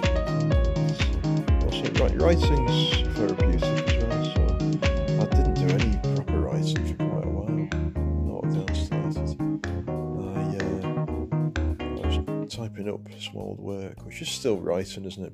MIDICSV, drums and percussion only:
0, 0, Header, 1, 2, 480
1, 0, Start_track
1, 0, Tempo, 480000
1, 519, Time_signature, 4, 2, 24, 8
1, 12499, End_track
2, 0, Start_track
2, 0, Title_t, "Drums"
2, 39, Note_on_c, 9, 36, 125
2, 39, Note_on_c, 9, 39, 123
2, 139, Note_off_c, 9, 36, 0
2, 139, Note_off_c, 9, 39, 0
2, 164, Note_on_c, 9, 42, 59
2, 264, Note_off_c, 9, 42, 0
2, 280, Note_on_c, 9, 46, 65
2, 380, Note_off_c, 9, 46, 0
2, 404, Note_on_c, 9, 42, 76
2, 504, Note_off_c, 9, 42, 0
2, 519, Note_on_c, 9, 36, 113
2, 619, Note_off_c, 9, 36, 0
2, 646, Note_on_c, 9, 42, 63
2, 746, Note_off_c, 9, 42, 0
2, 759, Note_on_c, 9, 46, 66
2, 859, Note_off_c, 9, 46, 0
2, 887, Note_on_c, 9, 42, 87
2, 987, Note_off_c, 9, 42, 0
2, 1002, Note_on_c, 9, 36, 104
2, 1002, Note_on_c, 9, 39, 113
2, 1102, Note_off_c, 9, 36, 0
2, 1102, Note_off_c, 9, 39, 0
2, 1129, Note_on_c, 9, 42, 52
2, 1229, Note_off_c, 9, 42, 0
2, 1240, Note_on_c, 9, 46, 78
2, 1340, Note_off_c, 9, 46, 0
2, 1369, Note_on_c, 9, 42, 74
2, 1469, Note_off_c, 9, 42, 0
2, 1480, Note_on_c, 9, 36, 110
2, 1580, Note_off_c, 9, 36, 0
2, 1610, Note_on_c, 9, 42, 51
2, 1710, Note_off_c, 9, 42, 0
2, 1720, Note_on_c, 9, 46, 81
2, 1820, Note_off_c, 9, 46, 0
2, 1846, Note_on_c, 9, 39, 63
2, 1848, Note_on_c, 9, 42, 70
2, 1947, Note_off_c, 9, 39, 0
2, 1948, Note_off_c, 9, 42, 0
2, 1959, Note_on_c, 9, 36, 125
2, 1959, Note_on_c, 9, 39, 118
2, 2059, Note_off_c, 9, 36, 0
2, 2059, Note_off_c, 9, 39, 0
2, 2084, Note_on_c, 9, 42, 60
2, 2184, Note_off_c, 9, 42, 0
2, 2200, Note_on_c, 9, 46, 65
2, 2300, Note_off_c, 9, 46, 0
2, 2325, Note_on_c, 9, 42, 82
2, 2425, Note_off_c, 9, 42, 0
2, 2439, Note_on_c, 9, 36, 114
2, 2539, Note_off_c, 9, 36, 0
2, 2566, Note_on_c, 9, 42, 64
2, 2666, Note_off_c, 9, 42, 0
2, 2679, Note_on_c, 9, 46, 65
2, 2779, Note_off_c, 9, 46, 0
2, 2807, Note_on_c, 9, 42, 89
2, 2907, Note_off_c, 9, 42, 0
2, 2922, Note_on_c, 9, 36, 102
2, 2922, Note_on_c, 9, 39, 117
2, 3022, Note_off_c, 9, 36, 0
2, 3022, Note_off_c, 9, 39, 0
2, 3049, Note_on_c, 9, 42, 52
2, 3149, Note_off_c, 9, 42, 0
2, 3160, Note_on_c, 9, 46, 78
2, 3260, Note_off_c, 9, 46, 0
2, 3289, Note_on_c, 9, 42, 77
2, 3389, Note_off_c, 9, 42, 0
2, 3400, Note_on_c, 9, 36, 110
2, 3500, Note_off_c, 9, 36, 0
2, 3530, Note_on_c, 9, 42, 48
2, 3630, Note_off_c, 9, 42, 0
2, 3640, Note_on_c, 9, 46, 76
2, 3740, Note_off_c, 9, 46, 0
2, 3768, Note_on_c, 9, 39, 69
2, 3769, Note_on_c, 9, 42, 73
2, 3868, Note_off_c, 9, 39, 0
2, 3869, Note_off_c, 9, 42, 0
2, 3880, Note_on_c, 9, 36, 124
2, 3880, Note_on_c, 9, 39, 121
2, 3980, Note_off_c, 9, 36, 0
2, 3980, Note_off_c, 9, 39, 0
2, 4005, Note_on_c, 9, 42, 61
2, 4105, Note_off_c, 9, 42, 0
2, 4121, Note_on_c, 9, 46, 64
2, 4221, Note_off_c, 9, 46, 0
2, 4246, Note_on_c, 9, 42, 79
2, 4346, Note_off_c, 9, 42, 0
2, 4360, Note_on_c, 9, 36, 110
2, 4460, Note_off_c, 9, 36, 0
2, 4486, Note_on_c, 9, 42, 66
2, 4586, Note_off_c, 9, 42, 0
2, 4599, Note_on_c, 9, 46, 66
2, 4699, Note_off_c, 9, 46, 0
2, 4727, Note_on_c, 9, 42, 91
2, 4827, Note_off_c, 9, 42, 0
2, 4841, Note_on_c, 9, 39, 113
2, 4842, Note_on_c, 9, 36, 97
2, 4941, Note_off_c, 9, 39, 0
2, 4942, Note_off_c, 9, 36, 0
2, 4969, Note_on_c, 9, 42, 53
2, 5069, Note_off_c, 9, 42, 0
2, 5080, Note_on_c, 9, 46, 77
2, 5180, Note_off_c, 9, 46, 0
2, 5210, Note_on_c, 9, 42, 75
2, 5310, Note_off_c, 9, 42, 0
2, 5321, Note_on_c, 9, 36, 116
2, 5421, Note_off_c, 9, 36, 0
2, 5450, Note_on_c, 9, 42, 51
2, 5550, Note_off_c, 9, 42, 0
2, 5560, Note_on_c, 9, 46, 81
2, 5660, Note_off_c, 9, 46, 0
2, 5687, Note_on_c, 9, 39, 68
2, 5688, Note_on_c, 9, 42, 75
2, 5787, Note_off_c, 9, 39, 0
2, 5788, Note_off_c, 9, 42, 0
2, 5799, Note_on_c, 9, 36, 118
2, 5799, Note_on_c, 9, 39, 121
2, 5899, Note_off_c, 9, 36, 0
2, 5899, Note_off_c, 9, 39, 0
2, 5924, Note_on_c, 9, 42, 61
2, 6024, Note_off_c, 9, 42, 0
2, 6040, Note_on_c, 9, 46, 61
2, 6140, Note_off_c, 9, 46, 0
2, 6164, Note_on_c, 9, 42, 78
2, 6264, Note_off_c, 9, 42, 0
2, 6761, Note_on_c, 9, 26, 102
2, 6861, Note_off_c, 9, 26, 0
2, 7719, Note_on_c, 9, 26, 109
2, 7819, Note_off_c, 9, 26, 0
2, 8681, Note_on_c, 9, 26, 109
2, 8781, Note_off_c, 9, 26, 0
2, 9639, Note_on_c, 9, 26, 108
2, 9739, Note_off_c, 9, 26, 0
2, 10600, Note_on_c, 9, 26, 100
2, 10700, Note_off_c, 9, 26, 0
2, 11559, Note_on_c, 9, 26, 113
2, 11659, Note_off_c, 9, 26, 0
2, 12499, End_track
0, 0, End_of_file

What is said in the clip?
Uh, but also, writing's therapeutic as well, so I didn't do any proper writing for quite a while when the lockdown started. I uh, I was typing up some old work, which is still writing, isn't it?